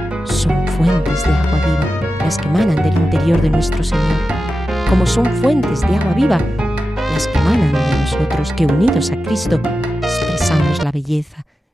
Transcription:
Already playing: upright bass G#1
0.11 grand piano G#3 G#4 B4, high bongo, high conga
0.29 upright bass F#1, high bongo, low bongo, high conga, high timbale, low timbale
0.49 grand piano F#3 F#4 F#5, high bongo, high conga
0.67 high bongo, high timbale
0.87 grand piano A#3 A#4 C#5, trumpet section C5 D#5, high bongo, high conga
1.06 trumpet section C#5 F5, high bongo, high conga, high timbale, low timbale
1.24 upright bass C#2, grand piano F#3 F#4 F#5, high bongo, high conga, high timbale
1.44 trumpet section C#5 F5, high bongo, high conga
1.63 grand piano A#3 A#4 C#5, high conga, high timbale
1.82 upright bass G1, trumpet section A#4 D#5, high bongo, low bongo, high conga, high timbale, low timbale
2.01 grand piano A#3 A#4 C#5, trumpet section A#4 C#5, high bongo, high conga
2.20 grand piano G3 G4 G5, high bongo, high conga, high timbale
2.39 high conga, high timbale
2.58 grand piano A#3 A#4 C#5, high bongo, high conga, low timbale
2.77 upright bass F#1, grand piano F#3 F#4 F#5, high bongo, high conga, high timbale
2.96 high bongo, high timbale
3.15 grand piano A#3 A#4 C#5, high bongo, low conga
3.34 upright bass F1, high bongo, low bongo, low conga, low timbale
3.53 grand piano F3 F4 F5, high bongo, low conga, low timbale
3.72 high bongo, high conga, high timbale
3.91 grand piano G#3 G#4 C5, trumpet A#4, high bongo, high conga
4.10 high bongo, high conga, high timbale, low timbale
4.29 upright bass C2, grand piano F3 F4 F5, trumpet G#4, high bongo, high conga, low conga, high timbale
4.49 trumpet G4, high bongo, high conga
4.68 grand piano G#3 G#4 C5, trumpet F4, high bongo, high conga
4.87 upright bass A#1, high bongo, low bongo, high conga, high timbale, low timbale
5.06 grand piano G#3 G#4 A#4, high conga
5.25 grand piano F3 F4 F5, high bongo, high conga, high timbale
5.44 high bongo, high conga, high timbale
5.63 grand piano G#3 G#4 A#4, high bongo, high conga, low timbale
5.82 upright bass D#2, grand piano G3 G4 G5, high bongo, high conga, high timbale
6.01 high bongo, high conga, high timbale
6.21 grand piano A#3 A#4 C#5, high bongo, high conga
6.39 upright bass G#1, high bongo, low bongo, high conga, high timbale, low timbale
6.59 grand piano G#3 G#4 G#5, high conga
6.78 high bongo, high conga, high timbale
6.97 grand piano C4 C5 D#5, trumpet C5, high bongo, high conga
7.16 high bongo, high conga, high timbale, low timbale
7.35 upright bass D#2, grand piano G#3 G#4 G#5, trumpet A#4, high bongo, high conga, low conga, high timbale
7.54 trumpet G#4, high bongo, high conga, low conga
7.73 grand piano C4 C5 D#5, trumpet G4, high bongo, high conga
7.92 upright bass C2, high bongo, low bongo, high conga, high timbale, low timbale
8.11 grand piano A#3 A#4 C5, high conga
8.30 grand piano G3 G4 G5, high bongo, high conga, high timbale
8.50 high bongo, high conga, high timbale
8.69 grand piano A#3 A#4 C5, high bongo, high conga, high timbale
8.88 upright bass F2, grand piano F3 F4 F5, high bongo, high conga, high timbale
9.07 high conga
9.26 grand piano A3 A4 C5, high conga, low timbale
9.45 upright bass A#1, low bongo, high conga, low timbale
9.64 grand piano F3 F4 F5, low bongo, high conga, low timbale
9.84 high bongo, high timbale
10.02 grand piano A#3 A#4 F5, trumpet D#5, high bongo, high conga
10.22 high bongo, high conga, high timbale, low timbale
10.40 upright bass F2, grand piano F3 F4 F5, trumpet D5, high bongo, high conga, low conga, high timbale
10.59 trumpet C5, high bongo, high conga, low conga
10.78 grand piano A#3 A#4 D5, trumpet A#4, high bongo, high conga

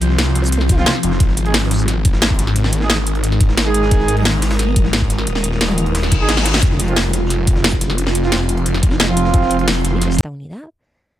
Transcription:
Already playing: detuned saw bass C2, synth drone F3 C4 F4
0.02 closed hi-hat
0.10 snare
0.18 snare, closed hi-hat
0.27 snare
0.35 detuned saw bass C2, closed hi-hat
0.44 closed hi-hat
0.52 closed hi-hat
0.61 snare
0.69 kick, closed hi-hat
0.78 brass ensemble F3 C4 F4, snare
0.86 snare, closed hi-hat
0.95 snare
1.03 detuned saw bass F1, closed hi-hat
1.12 snare
1.20 detuned saw bass G#1, synth drone G#3 D#4 A#4, kick, closed hi-hat
1.29 snare
1.37 closed hi-hat
1.46 brass ensemble G#3 D#4 G#4, closed hi-hat
1.54 snare, closed hi-hat, open hi-hat
1.71 snare, closed hi-hat
1.88 snare, closed hi-hat
2.05 kick, closed hi-hat
2.13 snare
2.22 snare, closed hi-hat
2.30 kick
2.39 snare, closed hi-hat
2.47 snare
2.56 detuned saw bass G#1, closed hi-hat
2.64 snare
2.73 closed hi-hat
2.81 brass ensemble G#3 D#4 G#4, snare
2.90 snare, closed hi-hat
2.98 snare
3.07 closed hi-hat
3.15 closed hi-hat
3.24 closed hi-hat
3.32 snare
3.41 kick, closed hi-hat
3.49 snare
3.57 snare, closed hi-hat
3.66 brass ensemble G#3 D#4 G#4, snare
3.74 closed hi-hat
3.83 snare
3.91 detuned saw bass G#1, synth drone F4, kick, closed hi-hat
4.00 snare
4.08 closed hi-hat
4.17 brass ensemble G#3 D#4 G#4, closed hi-hat
4.25 snare, closed hi-hat, open hi-hat
4.42 snare, closed hi-hat, open hi-hat
4.51 snare, open hi-hat
4.59 snare, closed hi-hat
4.76 kick, closed hi-hat
4.85 snare
4.93 snare, closed hi-hat
5.02 kick
5.10 snare, closed hi-hat
5.18 snare
5.27 detuned saw bass D#1, closed hi-hat
5.35 snare
5.44 closed hi-hat
5.52 snare
5.61 snare, closed hi-hat
5.69 snare
5.78 closed hi-hat
5.86 closed hi-hat
5.95 snare, closed hi-hat, open hi-hat, reverse cymbal
6.03 snare
6.12 detuned saw bass G#1, kick, snare, closed hi-hat
6.20 brass ensemble G#3 D#4 G#4
6.29 snare, closed hi-hat
6.37 snare
6.46 snare, closed hi-hat, open hi-hat
6.54 snare
6.62 detuned saw bass F1, synth drone F3 C4, kick, closed hi-hat
6.71 snare
6.79 closed hi-hat
6.88 brass ensemble F3 C4 F4, closed hi-hat
6.96 snare, closed hi-hat, open hi-hat
7.13 snare, closed hi-hat
7.30 snare, closed hi-hat
7.47 kick, closed hi-hat
7.56 snare
7.64 snare, closed hi-hat
7.73 kick
7.81 snare, closed hi-hat
7.90 snare
7.98 detuned saw bass F1, closed hi-hat
8.07 snare
8.15 closed hi-hat
8.24 brass ensemble F3 C4 F4, snare
8.32 snare, closed hi-hat
8.40 snare
8.49 closed hi-hat
8.57 closed hi-hat
8.66 closed hi-hat
8.74 snare
8.83 kick, closed hi-hat
8.91 snare
9.00 snare, closed hi-hat
9.08 brass ensemble F3 C4 F4, snare
9.17 closed hi-hat
9.25 snare
9.34 detuned saw bass F1, kick, closed hi-hat
9.42 snare
9.51 closed hi-hat
9.59 brass ensemble F3 C4 F4, closed hi-hat
9.68 snare, closed hi-hat, open hi-hat
9.85 snare, closed hi-hat
10.02 snare, closed hi-hat

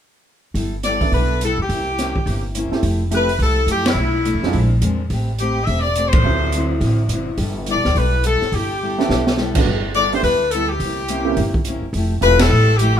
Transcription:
0.54 upright bass G1, steel-string acoustic guitar G3 B3 E4 A4, kick, open hi-hat
0.83 steel-string acoustic guitar G3 B3 E4 A4, saxophone section D5, snare, closed hi-hat
1.00 grand piano B3 D4 E4 A4, kick, open hi-hat
1.12 upright bass B1, steel-string acoustic guitar G3 B3 A4, saxophone section B4, kick, open hi-hat
1.16 steel-string acoustic guitar E4
1.41 steel-string acoustic guitar G3 B3 E4 A4, saxophone section A4, closed hi-hat
1.58 upright bass G2
1.62 saxophone section G4
1.69 upright bass C2, steel-string acoustic guitar C3 A#3 C#4, kick, open hi-hat
1.74 steel-string acoustic guitar E4
1.99 steel-string acoustic guitar C3 A#3 C#4 E4, snare, closed hi-hat
2.16 kick
2.26 upright bass G1, steel-string acoustic guitar C3 A#3 C#4 E4, kick, open hi-hat
2.55 steel-string acoustic guitar C3 A#3 C#4 E4, closed hi-hat
2.71 grand piano A3 C4 E4 G4, muted upright bass stroke, snare
2.83 upright bass F1, steel-string acoustic guitar F3 A3 E4 G4, kick, open hi-hat
3.11 steel-string acoustic guitar F3 A3 E4 G4, grand piano A3 C4 E4 G4, closed hi-hat
3.15 saxophone section B4
3.29 open hi-hat
3.39 upright bass C2, steel-string acoustic guitar F3 A3 E4, kick, open hi-hat
3.43 steel-string acoustic guitar G4, saxophone section A4
3.66 upright bass F#2, steel-string acoustic guitar F3 A3 E4 G4, closed hi-hat
3.71 saxophone section G4
3.86 saxophone section E4, snare, ride
3.95 upright bass B1, steel-string acoustic guitar B2 A3
3.99 steel-string acoustic guitar D4 E4
4.24 steel-string acoustic guitar B2 A3 D4 E4, closed hi-hat
4.34 upright bass E2
4.43 upright bass F2, grand piano G#3 C4 D4 F4, snare
4.53 upright bass A#1, steel-string acoustic guitar A#2 G#3 C4 D4, kick, open hi-hat
4.82 upright bass E2, steel-string acoustic guitar A#2 G#3 C4 D4, closed hi-hat
5.10 upright bass A1, steel-string acoustic guitar A3 C4 G4 B4, kick, open hi-hat
5.38 steel-string acoustic guitar A3 C4 G4 B4, saxophone section G4, closed hi-hat
5.65 upright bass E1, steel-string acoustic guitar A3 C4, saxophone section E5, kick, open hi-hat
5.70 steel-string acoustic guitar G4 B4
5.80 saxophone section D5
5.95 steel-string acoustic guitar A3 C4 G4 B4, closed hi-hat
6.09 saxophone section C5
6.13 upright bass A2, kick, ride
6.23 upright bass D2, steel-string acoustic guitar D3 F#3 C4 E4, grand piano F#3 A3 C4 E4
6.52 steel-string acoustic guitar D3 F#3 C4, closed hi-hat
6.56 steel-string acoustic guitar E4
6.81 upright bass A1, steel-string acoustic guitar D3 F#3 C4, kick, open hi-hat
6.85 steel-string acoustic guitar E4
7.08 upright bass F#1, steel-string acoustic guitar D3 F#3 C4, closed hi-hat
7.13 steel-string acoustic guitar E4
7.37 upright bass G1, steel-string acoustic guitar G3 B3 E4 A4, kick, open hi-hat
7.66 steel-string acoustic guitar G3 B3 E4 A4, closed hi-hat
7.71 saxophone section D5
7.75 upright bass B1
7.85 upright bass D2, snare
7.95 upright bass B1, steel-string acoustic guitar G3 B3 E4 A4, saxophone section B4, kick, open hi-hat
8.24 steel-string acoustic guitar G3 B3 E4 A4, saxophone section A4, closed hi-hat
8.42 muted upright bass stroke, snare
8.52 upright bass G1, steel-string acoustic guitar G3 B3 E4 A4, saxophone section G4, kick, open hi-hat
8.83 steel-string acoustic guitar G3 B3 E4 A4
8.98 grand piano A3 B3 D4 E4, snare
9.09 upright bass B1, steel-string acoustic guitar G3 B3 E4 A4, snare
9.27 snare
9.37 steel-string acoustic guitar G3 B3 E4 A4, snare
9.55 upright bass G#1, grand piano G2 A3 B3 D4 F#4, kick, crash
9.65 upright bass G1, steel-string acoustic guitar G3 B3 E4 A4, kick
9.94 steel-string acoustic guitar G3 B3 E4 A4, saxophone section D5, closed hi-hat
10.12 grand piano A3 B3 D4 E4 G4, saxophone section C5, open hi-hat
10.23 upright bass D2, steel-string acoustic guitar G3 B3 E4 A4, saxophone section B4, kick, open hi-hat
10.51 steel-string acoustic guitar G3 B3 E4 A4, saxophone section A4, closed hi-hat
10.70 saxophone section G4
10.80 upright bass C2, steel-string acoustic guitar C3 A#3, kick, open hi-hat
10.84 steel-string acoustic guitar C#4 E4
11.08 steel-string acoustic guitar C3 A#3 C#4 E4, closed hi-hat
11.25 grand piano A#3 C4 C#4 E4 G4
11.36 upright bass G1, steel-string acoustic guitar C3 A#3 C#4 E4, kick, open hi-hat
11.54 kick
11.65 steel-string acoustic guitar C3 A#3 C#4 E4, closed hi-hat
11.82 muted upright bass stroke
11.93 upright bass F1, steel-string acoustic guitar F3 A3 E4, kick, open hi-hat
11.98 steel-string acoustic guitar G4
12.21 upright bass E1, steel-string acoustic guitar F3 A3 E4, grand piano A3 C4 E4 F4 G4, saxophone section B4, closed hi-hat
12.25 steel-string acoustic guitar G4
12.39 saxophone section A4, snare, ride
12.50 upright bass A1, steel-string acoustic guitar F3 A3 E4 G4
12.78 steel-string acoustic guitar F3 A3 E4 G4, saxophone section G4, closed hi-hat

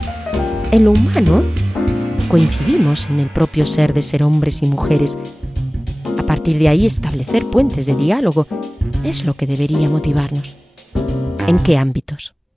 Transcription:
0.03 upright bass D#2, ride
0.07 grand piano F5
0.26 grand piano D#5
0.33 upright bass C#2, grand piano G3 A#3 C#4 F4, hi-hat pedal, ride
0.39 grand piano G5
0.43 upright bass A#1
0.52 upright bass G1, kick
0.64 upright bass C2, ride
0.94 upright bass G2, hi-hat pedal, ride
1.14 ride
1.26 upright bass D#2, grand piano G3 A#3 C#4 F4, ride
1.56 upright bass G2, hi-hat pedal, ride
1.75 grand piano G#3 C4 D4 F4, muted upright bass stroke
1.87 upright bass A#2, ride
2.18 upright bass G#2, snare, hi-hat pedal
2.37 snare
2.49 kick, crash
2.67 upright bass A#2
2.80 closed hi-hat
2.98 upright bass G2
3.10 closed hi-hat
3.41 closed hi-hat
3.59 upright bass D#3, grand piano G#3 A#3 C4 D#4 F#4, closed hi-hat
3.72 closed hi-hat
3.90 upright bass C3
4.02 closed hi-hat
4.21 closed hi-hat
4.33 closed hi-hat
4.51 upright bass D#3
4.63 closed hi-hat
4.82 upright bass C#3, grand piano G3 A#3 C#4 D#4 F4
4.94 closed hi-hat
5.25 closed hi-hat
5.43 upright bass C#3
5.55 upright bass C3, closed hi-hat
5.74 upright bass A#2
5.86 upright bass C#3, closed hi-hat
6.05 grand piano G#3 A#3 C4 C#4 F4, closed hi-hat
6.17 closed hi-hat
6.47 closed hi-hat
6.66 upright bass C#3
6.78 upright bass C3, closed hi-hat
6.97 upright bass A#2
7.09 upright bass C#3, closed hi-hat
7.27 grand piano G#3 A#3 C4 D#4 F#4, closed hi-hat
7.39 closed hi-hat
7.58 upright bass A#2
7.70 upright bass C3, closed hi-hat
7.88 grand piano G#3 A#3 C4 D#4 F#4, closed hi-hat
8.00 closed hi-hat
8.31 closed hi-hat
8.50 grand piano G3 A#3 C#4 D#4 G4
8.62 closed hi-hat
8.81 upright bass A#2
8.93 upright bass C#3, closed hi-hat
9.12 closed hi-hat
9.24 closed hi-hat
9.55 closed hi-hat
9.73 grand piano G3 A#3 C#4 D#4 F4, closed hi-hat
9.86 closed hi-hat
10.04 upright bass A#2
10.16 upright bass C#3, closed hi-hat
10.35 closed hi-hat
10.47 closed hi-hat
10.77 closed hi-hat
10.95 upright bass C#3, grand piano G3 A#3 C4 C#4 E4, closed hi-hat
11.08 upright bass C3, closed hi-hat
11.26 upright bass E2
11.39 upright bass G2, closed hi-hat
11.57 upright bass C3, closed hi-hat
11.69 closed hi-hat

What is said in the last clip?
En lo humano coincidimos en el propio ser de ser hombres y mujeres. A partir de ahí establecer puentes de diálogo es lo que debería motivarnos. ¿En qué ámbitos